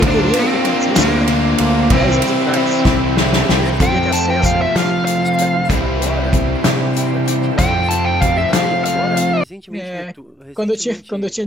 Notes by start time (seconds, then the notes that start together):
Already playing: F4 A#5
0.02 D2 D3 F3 A#3 C4 D4 F4 C5 D6, kick, ride
0.08 D4
0.33 A#3 D4 F4, ride
0.39 C4
0.65 D3 F3 A#3 C4 D4 F4, ride
0.96 D2 D3 F3 A#3 C4 D4 F4, snare, ride
1.01 A#3
1.27 D3 A#3 D4 F4, ride
1.58 D2 A#3 C4 F4, ride
1.63 D4
1.90 C2 C3 E3 G3 C4 E4 G4 G5 C6, kick, ride
2.22 C4 E4, ride
2.26 G3
2.54 E3 G3 C4 E4 G4, ride
2.84 C2 C3 G3 C4 E4 G4, kick, snare
3.17 E3 G3 C4 E4, snare
3.33 snare
3.48 C2 G3 C4 E4 G4, snare
3.80 F2 C3 F3 A3 C4 F4 A4 C5 G5 A5 C6, kick, closed hi-hat
4.11 F3 C4 F4 A4 A5, closed hi-hat
4.30 G5
4.42 F3 C4 F4 A4 F5, kick, closed hi-hat
4.62 E5
4.75 F2 C3 F3 C4 F4 A4 F5, snare, closed hi-hat
5.05 F3 C4 F4 A4 F5, closed hi-hat
5.37 F3 C4 F4 A4, closed hi-hat
5.69 C2 C3 E3 G3 C4 E4 G4 G5, kick, closed hi-hat
6.00 C4 E4 G4, closed hi-hat
6.32 G3 C4 E4 G4, kick, closed hi-hat
6.64 C3 G3 C4 E4 G4, snare, closed hi-hat
6.95 G3 C4 E4 G4, closed hi-hat
7.26 C4 E4 G4, closed hi-hat
7.58 F2 C3 F3 A3 C4 F4 A4 G5 A5, kick, closed hi-hat
7.89 F3 C4 F4 A4 A5, closed hi-hat
8.05 G5
8.21 F3 C4 F4 A4 F5, kick, closed hi-hat
8.37 E5
8.52 F2 C3 F3 C4 F4 A4 F5, snare, closed hi-hat
8.83 F3 C4 F4 A4 F5, closed hi-hat
9.16 F3 C4 F4 A4, closed hi-hat